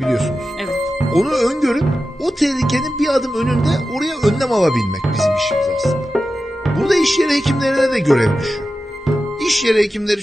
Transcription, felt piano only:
0.02 D#5
0.67 C#5
1.31 C5
5.19 D#5
5.51 C#5
5.84 C5
6.15 A#4
6.81 G4
7.77 C5
8.10 A#4
8.42 G#4
9.07 G#4

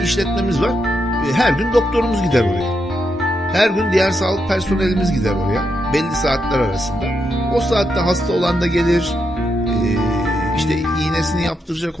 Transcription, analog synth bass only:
Already playing: A#1
0.25 A#1
0.55 A#1
0.84 A#1
1.43 A#1
1.73 A#1
2.02 A#1
2.32 F2
2.61 F2
2.90 F2
3.20 F2
3.79 F2
4.08 F2
4.37 F2
4.66 G1
4.96 G1
5.25 G1
5.55 G1
6.14 G1
6.43 G1
6.72 G1
7.01 C2
7.31 C2
7.60 C2
7.90 C2
8.49 C2
8.78 C2
9.08 C2
9.37 A#1
9.67 A#1
9.96 A#1
10.25 A#1
10.54 D#2
10.84 D#2
11.14 D#2
11.43 D#2

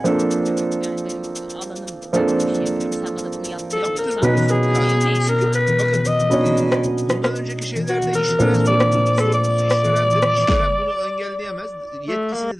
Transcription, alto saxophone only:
3.72 A4
3.98 A#4
4.24 B4
4.51 G#4
5.29 A#4
5.55 B4
6.07 D#5
7.89 F#4
8.15 A#4
8.67 D5
9.20 A4
9.34 D5
12.07 A3
12.33 A#3

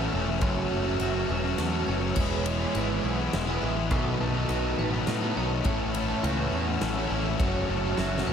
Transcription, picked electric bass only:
0.13 E1
0.42 F#1
0.71 F#1
1.00 F#1
1.29 E1
1.58 E2
1.87 F#1
2.17 E1
2.75 G#1
3.04 B1
3.34 E1
3.62 A1
3.91 B1
4.20 B1
4.49 B1
4.78 A1
5.07 A2
5.37 B1
5.65 A1
6.23 C#2
6.52 E2
6.81 A1
7.10 A1
7.40 F#1
7.69 F#1
7.98 F#1
8.27 E1

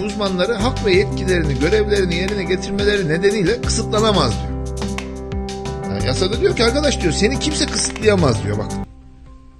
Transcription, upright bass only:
Already playing: C2
0.60 G1
0.94 C2
3.47 D2
3.64 C2
6.00 G1
6.33 C2
8.02 G1

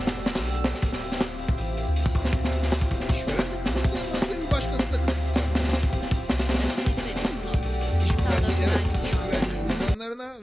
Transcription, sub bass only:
Already playing: E1
0.27 D1
0.36 B1
0.82 D1
1.59 A1
1.87 D2
2.91 D1
3.28 F1
3.66 C2
3.84 D1
4.60 A1
4.89 D2
5.93 D1
6.30 C2
6.86 E1
7.62 B1
7.91 E2
8.95 E1
9.32 G1
9.70 D1
9.88 E1

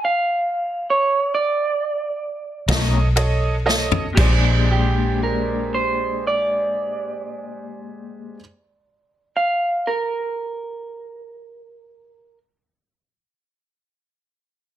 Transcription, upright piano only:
2.69 A4 C#5 D#5
3.16 A4 C#5 D#5
3.66 A4 C#5 D#5
4.15 G#3 G4
4.19 C5 D5

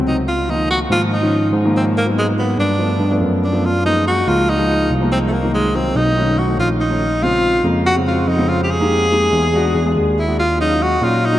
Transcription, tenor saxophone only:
0.07 D#4
0.28 F4
0.50 D#4
0.70 F#4
0.92 F4
1.13 D#4
1.76 C4
1.97 A#3
2.18 G#3
2.39 B3
2.60 D4
3.44 D4
3.66 F4
3.86 D#4
4.07 F#4
4.28 F4
4.49 D#4
5.12 C4
5.28 A3
5.33 A#3
5.54 G#3
5.75 C4
5.96 D#4
6.38 F#4
6.60 F4
6.80 D#4
7.23 F4
7.86 F#4
8.08 F4
8.28 D#4
8.49 F4
8.63 G4
8.71 G#4
10.18 E4
10.39 F4
10.61 D#4
10.82 F#4
11.03 F4
11.25 D#4

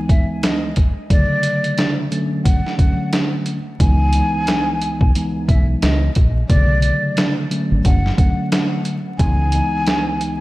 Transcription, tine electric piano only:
Already playing: C#2 E3 G#3 B3 D#4
1.11 C#3 D3 F#3 A3
2.11 D3 F#3 A3 C#4
2.78 D3 F#3 A3 C#4
3.80 C#2 E3 G#3 B3 D#4
4.15 C#2 E3 G#3 B3 D#4
5.15 C#2 E3 G#3 B3 D#4
6.50 C#3 D3 F#3 A3
7.51 D3 F#3 A3 C#4
8.17 D3 F#3 A3 C#4
9.19 C#2 E3 G#3 B3 D#4
9.54 C#2 E3 G#3 B3 D#4

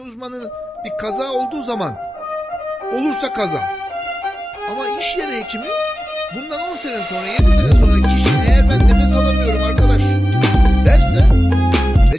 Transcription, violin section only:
0.43 D#5 D#6
0.76 F5 F6
0.87 D#5 D#6
1.09 G4 G5
1.30 G4 G5
1.52 F5 F6
1.74 G4 G5
1.96 F5 F6
2.17 D#5 D#6
2.50 F5 F6
2.61 D#5 D#6
2.82 G4 G5
3.04 G4 G5
3.26 G4 G5
3.91 F5 F6
4.24 G4 G5
4.35 F5 F6
4.56 G#4 G#5
4.78 G#4 G#5
5.00 F5 F6
5.22 G4 G5
5.43 F5 F6
5.65 D#5 D#6
5.97 F5 F6
6.08 D#5 D#6
6.30 F5 F6
6.52 F5 F6
6.74 F5 F6
7.39 D#5 D#6
7.72 F5 F6
7.83 D#5 D#6
8.04 G4 G5
8.26 G4 G5
8.48 F5 F6
8.69 G4 G5
8.91 F5 F6
9.13 D#5 D#6
9.45 F5 F6
9.56 D#5 D#6
9.78 G4 G5
10.00 G4 G5
10.21 G4 G5
10.87 F5 F6
11.19 G4 G5
11.30 F5 F6
11.52 G#4 G#5
11.74 G#4 G#5
11.96 F5 F6

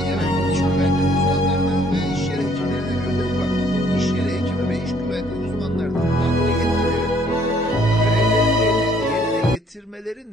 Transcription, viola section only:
Already playing: C#4 A#4
2.38 B3 B4
5.97 E3 B4
6.18 G#3
6.39 B3
6.62 G#3
6.84 E3
7.07 G#3
7.28 B3
7.49 G#3
7.70 C#3
7.94 E3
8.16 A3
8.35 C#4
8.58 A3 A4
8.78 E3
9.02 C#3
9.23 E3
9.45 F#3 F#4

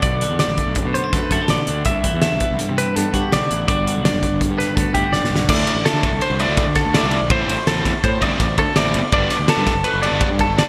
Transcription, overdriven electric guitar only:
5.50 D3 A3 D4 E4
5.85 D3 A3 D4 E4
6.40 D3 A3 D4 E4
6.94 D3 A3 D4 E4
7.31 E3 A3 C4 E4
7.68 E3 A3 C4 E4
8.21 E3 A3 C4 E4
8.76 E3 A3 C4 E4
9.13 D3 G3 B3 D4
9.48 D3 G3 B3 D4
10.03 D3 G3 B3 D4
10.58 D3 G3 B3 D4

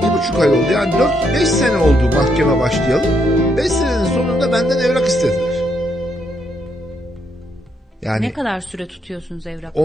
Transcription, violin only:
Already playing: F5
0.34 C5
0.54 D5
0.83 F5
0.96 E5
1.25 D5
1.55 C5
2.15 C5
2.32 D5
2.44 E5
4.05 C5

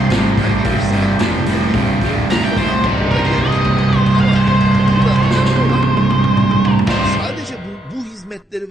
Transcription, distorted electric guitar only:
0.10 C2 A2
0.38 C2 A2
0.64 C2 G2
0.91 C2 G2
1.19 C2 A2
1.47 C2 A2
1.74 C2 G2
2.02 C2 G2
2.30 C2 A2
2.57 C2 A2
2.84 C2 G2 C3 G3 D#4
6.86 C2 G2 C3 G3
6.91 D#4

